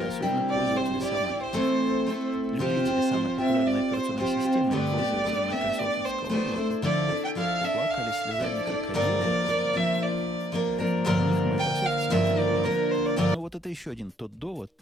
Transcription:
Already playing: twelve-string acoustic guitar F3 A#3 F4 G4, violin A#4
0.22 twelve-string acoustic guitar C3 G3 D4 E4 G4
0.50 violin D5
0.77 violin C5
1.00 twelve-string acoustic guitar G3 D4 E4 G4, violin D5
1.26 twelve-string acoustic guitar D4 E4 G4
1.42 violin C5
1.53 twelve-string acoustic guitar A2 E3 A3 C4 E4 A4
2.06 twelve-string acoustic guitar A3 C4 E4 A4
2.59 twelve-string acoustic guitar C3 F3 C4 F4 G4, violin C5
2.86 twelve-string acoustic guitar C4 F4 G4
3.11 twelve-string acoustic guitar F3 C4 F4 G4
3.38 twelve-string acoustic guitar C4 F4 G4, violin E5
3.67 violin D5
3.93 violin C5
4.18 twelve-string acoustic guitar F3 C4 F4 G4, violin C5
4.45 twelve-string acoustic guitar C4 F4 G4
4.71 twelve-string acoustic guitar G2 D3 A3 B3 D4 G4, violin D5
4.98 twelve-string acoustic guitar A3 B3 D4 G4
5.24 twelve-string acoustic guitar A3 B3 D4 G4
5.50 twelve-string acoustic guitar A3 B3 D4 G4, violin E5
5.78 violin D5
6.05 violin C5
6.29 twelve-string acoustic guitar A3 B3 D4 G4, violin C5
6.56 twelve-string acoustic guitar D4 E4 A4
6.82 twelve-string acoustic guitar D3 F3 D4 E4 A4, violin D5
7.09 twelve-string acoustic guitar D4 E4 A4
7.24 violin G5
7.35 twelve-string acoustic guitar F3 D4 E4 A4, violin F5
7.61 twelve-string acoustic guitar D4 A4, violin E5
7.90 violin F5
8.30 violin E5
8.40 twelve-string acoustic guitar F3 D4 E4 A4, violin D5
8.67 twelve-string acoustic guitar D4 E4 A4
8.94 twelve-string acoustic guitar G2 D3 F3 A#3 D4 A#4, violin D5
9.21 twelve-string acoustic guitar F3 A#3 D4 A#4
9.46 twelve-string acoustic guitar F3 A#3 D4 A#4
9.73 twelve-string acoustic guitar F3 A#3 D4 A#4, violin E5
10.02 violin D5
10.52 twelve-string acoustic guitar F3 A#3 D4 A#4
10.79 twelve-string acoustic guitar F3 A#3 D4 A#4
11.05 twelve-string acoustic guitar G2 D3 F3 A#3 D4 A#4
11.58 twelve-string acoustic guitar F3 A#3 D4 A#4, violin G5
11.86 violin F5
12.10 twelve-string acoustic guitar G2 D3 F3 A#3 D4 A#4, violin E5
12.39 violin D5
12.63 twelve-string acoustic guitar F3 A#3 D4 A#4, violin A#4
12.91 violin C5
13.06 violin D5
13.16 twelve-string acoustic guitar G2 D3 F3 A#3 D4 A#4, violin D5

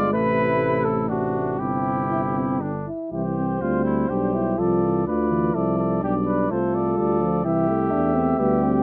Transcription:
Already playing: tuba G1, french horn G#3, cornet D5
0.13 tuba A1, trombone C3, french horn A3, trumpet E4, cornet B4
0.84 cornet A4
1.09 trombone C3, french horn A3, trumpet D4, cornet F#4
1.59 tuba G1, trombone C3, french horn C4, trumpet E4, cornet G4
2.10 french horn E4
2.35 french horn C4
2.61 trombone D3, french horn D4, trumpet D4
2.87 french horn E4
3.12 tuba C2, trombone E3, french horn E4, trumpet G4, cornet C5
3.37 french horn C4
3.61 tuba D2, trombone G3, french horn C4, trumpet F4
3.85 trumpet E4
4.09 tuba B1, trombone G3, french horn D4, trumpet G4
4.34 french horn E4
4.58 tuba C2, trombone F3, french horn F4, trumpet A4, cornet D5
4.83 trombone E3
5.07 tuba D2, trombone D3, french horn F4, trumpet B4, cornet D5
5.31 trombone E3
5.54 tuba C2, trombone F3, french horn E4, trumpet A4, cornet D5
5.79 trumpet A4
6.02 tuba B1, trombone G3, french horn D4, trumpet G4, cornet D5
6.27 trumpet B4
6.51 tuba C2, trombone A3, french horn F4, trumpet A4, cornet C5
6.75 cornet D5
6.98 tuba D2, trombone G3, cornet D5
7.21 trombone F3
7.44 tuba C2, trombone E3, french horn E4, trumpet G4, cornet E5
7.68 trombone A3
7.91 tuba E2, french horn D4
8.15 french horn C4
8.39 tuba D2, trombone G3, french horn B3, trumpet G4
8.63 french horn C4

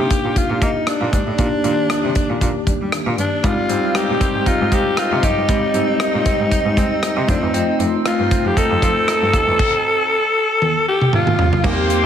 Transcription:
Already playing: tine electric piano A#3 D4 D#4 G4, alto saxophone G4
0.10 kick, closed hi-hat
0.25 cello A#2
0.36 alto saxophone F4, kick, closed hi-hat
0.50 cello A#2
0.61 cello A#3, alto saxophone D#4, kick, closed hi-hat
0.87 alto saxophone D4, cross-stick, closed hi-hat
1.01 cello A#2
1.13 cello G#2, alto saxophone D4, kick, closed hi-hat
1.27 cello A2
1.38 cello A#2, tine electric piano A#3 D4 D#4 G4, kick, closed hi-hat
1.64 cello A#2, tine electric piano D#3 A#3 D4 G4, closed hi-hat
1.90 cross-stick, closed hi-hat
2.04 cello C3
2.15 kick, closed hi-hat
2.30 cello A#2
2.41 cello A#2, kick, closed hi-hat
2.67 cello G3, kick, closed hi-hat
2.81 cello G3
2.92 cross-stick, closed hi-hat
3.07 cello A#2
3.18 cello G2, alto saxophone D4, closed hi-hat
3.43 cello G#2, clean electric guitar G3, tine electric piano G#3 C4 D#4 G4, alto saxophone F4, kick, closed hi-hat
3.69 cello G#2, tine electric piano G3 C4 D#4 G4, clean electric guitar C4, closed hi-hat
3.95 clean electric guitar D#4, alto saxophone G4, cross-stick, closed hi-hat
4.09 cello A#2
4.21 clean electric guitar C4, kick, closed hi-hat
4.35 cello G#2
4.46 clean electric guitar D#4, alto saxophone F4, kick, closed hi-hat
4.61 cello G#2
4.72 cello G#3, clean electric guitar C4, alto saxophone G4, kick, closed hi-hat
4.97 clean electric guitar D#4, alto saxophone F4, cross-stick, closed hi-hat
5.12 cello C3
5.23 cello F#2, alto saxophone D#4, clean electric guitar G4, kick, closed hi-hat
5.38 cello G2
5.48 cello G#2, clean electric guitar G3, tine electric piano G#3 C4 D#4 G4, kick, closed hi-hat
5.74 cello G#2, tine electric piano G3 C4 D#4 G4, clean electric guitar C4, closed hi-hat
6.00 clean electric guitar D#4, cross-stick, closed hi-hat
6.14 cello A#2
6.26 clean electric guitar C4, kick, closed hi-hat
6.40 cello G#2
6.51 clean electric guitar D#4, kick, closed hi-hat
6.65 cello G#2
6.77 cello G#3, clean electric guitar C4, kick, closed hi-hat
7.02 clean electric guitar D#4, cross-stick, closed hi-hat
7.17 cello C3
7.28 cello F2, tine electric piano A3 C4 D#4 F4, clean electric guitar C4, alto saxophone D#4, kick, closed hi-hat
7.42 cello E2
7.54 cello F2, clean electric guitar C4, closed hi-hat
7.79 cello F2, tine electric piano A3 C4 D#4 F4, clean electric guitar C4, closed hi-hat
8.05 clean electric guitar D#4, alto saxophone F4, cross-stick, closed hi-hat
8.19 cello G2
8.31 clean electric guitar C4, kick, closed hi-hat
8.45 cello F2, alto saxophone G4
8.57 clean electric guitar D#4, alto saxophone A4, kick, closed hi-hat
8.71 cello F2
8.82 cello F3, clean electric guitar C4, kick, closed hi-hat
9.08 clean electric guitar D#4, cross-stick, closed hi-hat
9.22 cello G2
9.33 cello D#2, clean electric guitar A4, kick, closed hi-hat
9.47 cello E2
9.59 kick, crash
10.62 high tom
10.88 alto saxophone G4
11.01 mid tom
11.13 alto saxophone F4, mid tom
11.27 mid tom
11.39 floor tom
11.53 floor tom
11.64 cello C2, tine electric piano A#3 C4 D#4 G4, clean electric guitar A#3, analog synth pad A#3 C5 G5 C6, alto saxophone G4, kick, crash
11.90 clean electric guitar A#3, closed hi-hat

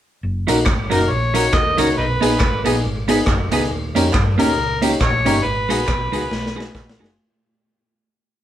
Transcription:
0.23 fingered electric bass F#1
0.47 fingered electric bass A#1, clean electric guitar F#3 C#4 D#4 A#4, honky-tonk piano A#3 D#4 F#4, closed hi-hat
0.66 fingered electric bass G#1, kick, cross-stick, clap
0.90 fingered electric bass F#1, clean electric guitar F#3 C#4 D#4 A#4, honky-tonk piano A#3 D#4 F#4, harmonica D#4 A#4, closed hi-hat
1.10 fingered electric bass A#1, harmonica C#5
1.34 clean electric guitar F#3 C#4 D#4 A#4, honky-tonk piano A#3 D#4 F#4, closed hi-hat
1.53 fingered electric bass D#2, honky-tonk piano D#4 F#4, harmonica D#5, kick, cross-stick, clap
1.77 fingered electric bass C#2, clean electric guitar F#3 C#4 D#4 A#4, honky-tonk piano A#3 D#4 F#4, harmonica C#5, closed hi-hat
1.97 fingered electric bass B1, harmonica D#4 B4
2.21 fingered electric bass A#1, honky-tonk piano B3 D#4 G#4, clean electric guitar B3 D#4 G#4 B4, closed hi-hat
2.40 fingered electric bass G#1, kick, cross-stick, clap
2.65 fingered electric bass A#1, honky-tonk piano B3 D#4 G#4, clean electric guitar B3 D#4 G#4 B4, closed hi-hat
2.84 fingered electric bass G#1
3.08 honky-tonk piano B3 D#4 G#4, clean electric guitar B3 D#4 G#4 B4, closed hi-hat
3.26 fingered electric bass F#1, honky-tonk piano D#4 G#4, kick, cross-stick, clap
3.51 fingered electric bass C#2, clean electric guitar B3 D#4 G#4 B4, honky-tonk piano B3 D#4 G#4, closed hi-hat
3.71 fingered electric bass D#2
3.95 fingered electric bass F2, clean electric guitar A#3 C#4 G4 A#4, honky-tonk piano C#4 D#4 G4, closed hi-hat
4.13 fingered electric bass G2, kick, cross-stick, clap
4.38 fingered electric bass D#2, clean electric guitar A#3 C#4 G4 A#4, honky-tonk piano C#4 D#4 G4, harmonica A#4, closed hi-hat
4.58 fingered electric bass C#2
4.82 clean electric guitar A#3 C#4 G4 A#4, honky-tonk piano C#4 D#4 G4, closed hi-hat
5.01 fingered electric bass A#1, honky-tonk piano D#4 G4, harmonica C#5, kick, cross-stick, clap
5.25 fingered electric bass G1, clean electric guitar A#3 C#4 G4 A#4, honky-tonk piano C#4 D#4 G4, closed hi-hat
5.44 fingered electric bass G#1, harmonica B4
5.69 fingered electric bass A#1, clean electric guitar G#3 D#4 F#4 B4, honky-tonk piano B3 F#4 G#4, closed hi-hat
5.87 fingered electric bass B1, kick, cross-stick, clap
6.12 fingered electric bass C#2, clean electric guitar G#3 D#4 F#4 B4, honky-tonk piano B3 F#4 G#4, closed hi-hat
6.31 fingered electric bass B1, snare
6.46 snare
6.55 clean electric guitar G#3 D#4 F#4 B4, honky-tonk piano B3 F#4 G#4
6.60 snare
6.75 fingered electric bass A#1, honky-tonk piano F#4 G#4, kick, snare, clap
6.89 snare
6.99 fingered electric bass F#1, clean electric guitar G#3 D#4 F#4 B4, honky-tonk piano B3 F#4 G#4
7.04 snare

